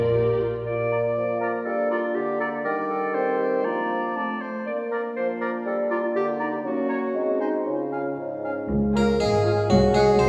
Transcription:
Already playing: double bass section A#1, cello section A#2, bassoon A#3, violin section A#4 D5
0.14 viola section G4
0.40 viola section F4
0.66 french horn section A#3 F4, bassoon A#3, clarinet D5
0.92 oboe D5, flute A#5
1.17 bassoon F3
1.41 clarinet A#4, oboe D5, flute A#5
1.65 bassoon G3, french horn section D4, clarinet A4
1.91 clarinet F4, oboe D5, flute A#5
2.15 bassoon D3, clarinet G4
2.40 clarinet A4, oboe D5, flute A#5
2.64 bassoon D#3, french horn section G3, clarinet A#4, oboe D5, flute G5
2.89 clarinet A4
3.14 french horn section C4, oboe C5, flute G5
3.39 clarinet G4
3.64 bassoon F3, french horn section A#3 D4, clarinet F4, oboe D5, flute A#5
4.16 french horn section A3 C4, oboe D5, flute A5
4.41 oboe C5
4.66 french horn section A#3 D4, bassoon A#3, clarinet D5
4.91 clarinet A#4, oboe D5, flute A#5
5.17 bassoon F3, clarinet C5
5.41 clarinet A#4, oboe D5, flute A#5
5.65 bassoon G3, clarinet A4
5.91 clarinet F4, oboe D5, flute A#5
6.15 bassoon D3, clarinet G4
6.39 clarinet D#4, oboe D5, flute A#5
6.64 bassoon F#3, french horn section A#3 C#4, clarinet F#4
6.89 oboe C#5, flute A#5
7.14 bassoon G#3, french horn section C4 D#4
7.40 clarinet D#4, oboe C5, flute G#5
7.65 bassoon C#3, french horn section C#4 F4, clarinet C#4
7.92 oboe F5, flute G#5
8.17 bassoon G#2, french horn section D#4
8.43 french horn section C#4, oboe F5, flute G#5
8.69 cello section C#2, double bass section C#2, french horn section F4 G#4
8.94 bassoon A#3, viola section F4, clarinet G#4, violin section G#4 C#5, harpsichord A#4, oboe F5, flute A#5
9.20 double bass section G#1, cello section G#2, bassoon G#3, harpsichord G#4, flute G#5
9.45 viola section F4, clarinet G#4, violin section G#4 C#5, oboe F5
9.69 cello section C2, double bass section C2, bassoon F#3, french horn section F#4, harpsichord F#4, flute F#5
9.94 bassoon G#3, viola section F#4, harpsichord G#4, violin section G#4 D#5, clarinet G#4, oboe F#5, flute G#5
10.12 bassoon C#4
10.19 cello section C2, double bass section C2, bassoon C4, harpsichord C5, flute C6

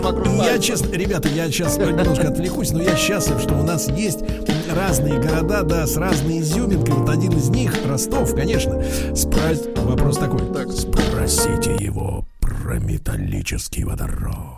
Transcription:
Already playing: tine electric piano D#3 A#3 C4 D4 A#4 C5
0.03 analog synth bass C2, tine electric piano A3 A4, closed hi-hat
0.25 analog synth bass C3, kick
0.43 tine electric piano G3 G4, closed hi-hat
0.82 kick, closed hi-hat
1.05 kick
1.23 finger snap, snare, closed hi-hat
1.64 analog synth bass G1, tine electric piano D4 D5, closed hi-hat
1.87 tine electric piano A#3 A#4
2.04 analog synth bass F1, tine electric piano G3 A3 C4 D#4 C5, kick, closed hi-hat
2.45 closed hi-hat
2.80 tine electric piano D5
2.84 tine electric piano D#5, finger snap, snare, closed hi-hat
2.88 tine electric piano D#4
3.20 tine electric piano G#4
3.26 analog synth bass F1, tine electric piano A3 A4, kick, closed hi-hat
3.49 analog synth bass F2, kick
3.67 closed hi-hat
3.89 kick
4.06 closed hi-hat
4.29 kick
4.46 finger snap, snare, closed hi-hat
4.72 analog synth bass F1
4.87 analog synth bass A1, tine electric piano C4 C5, kick, closed hi-hat
5.11 tine electric piano A#3 A#4
5.28 analog synth bass A#1, tine electric piano C4 D4 A4, kick, closed hi-hat
5.69 kick, closed hi-hat
6.09 finger snap, snare, closed hi-hat
6.50 analog synth bass A#1, tine electric piano G3 G4, closed hi-hat
6.73 analog synth bass A#2, kick
6.91 tine electric piano F3 A3 C4 D4 F4, closed hi-hat
7.31 kick, closed hi-hat
7.54 kick
7.71 tine electric piano A3 A4, finger snap, snare, closed hi-hat
8.12 analog synth bass C2, tine electric piano A#4, closed hi-hat
8.17 tine electric piano A#3
8.53 analog synth bass D2, tine electric piano C4 C5, kick, closed hi-hat
8.94 closed hi-hat
9.34 tine electric piano A#3 A#4, finger snap, snare, closed hi-hat
9.75 analog synth bass D2, tine electric piano G3 A3 C4 F#4 G4, kick, closed hi-hat
9.98 analog synth bass D3, kick
10.16 tine electric piano F#3 F#4, closed hi-hat
10.39 kick
10.55 closed hi-hat
10.78 kick
10.96 tine electric piano A3 A4, finger snap, snare, closed hi-hat
11.21 analog synth bass D2
11.37 analog synth bass F#1, tine electric piano A#3 A#4, kick, closed hi-hat

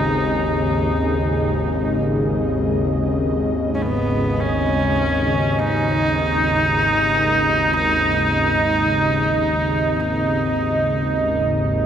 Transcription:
Already playing: synth drone G#1 D#2, analog synth pad G#2 C#3 G#4 D#5, horsehead fiddle D#4
3.75 horsehead fiddle C#4
3.82 horsehead fiddle B3
4.41 horsehead fiddle C#4
5.59 horsehead fiddle D#4

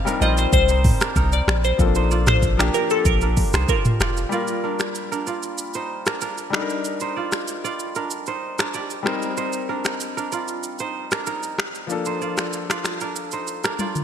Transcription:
Already playing: grand piano G3 C4 D#4 A#4, kora C5
0.05 grand piano G3 C4 D#4 A#4, kora D4 A#4, shaker
0.20 sub bass A#1, grand piano G3 C4 D#4 C5, kora F4 D5, synth pluck D#5, shaker
0.37 synth pluck C5, shaker
0.53 sub bass C2, synth pluck C5, kick, shaker
0.69 kora D#4 C5, shaker
0.84 kick, mid tom, open hi-hat
1.01 kora D4 A#4, finger snap, cross-stick, shaker
1.16 sub bass C2, kora D#4 A#4, kick, shaker
1.32 synth pluck D5, shaker
1.48 sub bass A#1, finger snap, cross-stick
1.64 synth pluck C5, shaker
1.78 sub bass A#1, grand piano F3 A#3 C4 A4, kick, shaker
1.86 grand piano D4
1.95 kora D#4 C5, shaker
2.11 kora F4 D5, shaker
2.27 synth pluck C5, finger snap, cross-stick, mid tom, shaker
2.42 kick, shaker
2.57 grand piano F3 A#3 D4 G4, kora D4 A#4, finger snap, cross-stick, shaker
2.73 grand piano F3 A#3 D4 G4, synth pluck A#4, shaker
2.90 kora C4 A4, synth pluck A4, shaker
3.05 sub bass A#1, synth pluck A#4, kick, shaker
3.21 kora D4 A#4, shaker
3.37 kick, open hi-hat, shaker
3.53 sub bass C2, kora D#4 C5, finger snap, cross-stick, shaker
3.69 kora F4 D5, synth pluck A#4, kick, shaker
3.85 mid tom, shaker
4.00 sub bass F1, kora F4 D5, finger snap, cross-stick, shaker
4.17 shaker
4.29 grand piano G3 A#3 F4, kora F4 D5, shaker
4.34 grand piano A#4
4.48 shaker
4.64 kora D4 A#4
4.79 finger snap, cross-stick, shaker
4.95 shaker
5.12 kora D4 A#4, shaker
5.27 kora F4 D5, shaker
5.43 shaker
5.58 shaker
5.74 kora D#4 C5, shaker
6.06 kora D4 A#4, finger snap, cross-stick, shaker
6.21 kora D4 A#4, shaker
6.38 shaker
6.50 grand piano G3 D4 D#4, finger snap, cross-stick
6.55 grand piano A4
6.62 grand piano A#4
6.70 shaker
6.85 shaker
7.00 kora D#4 C5, shaker
7.16 kora F4 D5
7.32 finger snap, cross-stick, shaker
7.48 shaker
7.64 kora F4 D5, shaker
7.79 shaker
7.95 kora D4 A#4, shaker
8.11 shaker
8.26 kora D#4 C5, shaker
8.59 kora D4 A#4, finger snap, cross-stick, shaker
8.74 kora G4 D5, shaker
8.90 shaker
9.03 grand piano G3 C4 D#4, kora D#4 C5, cross-stick
9.07 grand piano A#4, finger snap
9.22 shaker
9.37 kora D#4 C5, shaker
9.53 shaker
9.69 kora D4 A#4
9.85 finger snap, cross-stick, shaker
10.00 shaker
10.17 kora D4 A#4, shaker
10.32 kora F4 D5, shaker
10.48 shaker
10.63 shaker
10.79 kora D#4 C5, shaker
11.11 kora D4 A#4, finger snap, cross-stick, shaker
11.27 kora D#4 A#4, shaker
11.43 shaker
11.59 finger snap, cross-stick
11.75 shaker
11.87 grand piano F3 A#3 D4, shaker
11.92 grand piano A4
12.05 kora D#4 C5, shaker
12.22 kora F4 D5, shaker
12.37 finger snap, cross-stick, shaker
12.53 shaker
12.70 kora F4 D5, finger snap, cross-stick, shaker
12.84 finger snap, cross-stick, shaker
13.01 kora D4 A#4, shaker
13.16 shaker
13.32 kora D#4 C5, shaker
13.47 shaker
13.64 kora D4 A#4, finger snap, cross-stick, shaker
13.79 kora F4 D5, high tom, shaker
13.95 mid tom, shaker

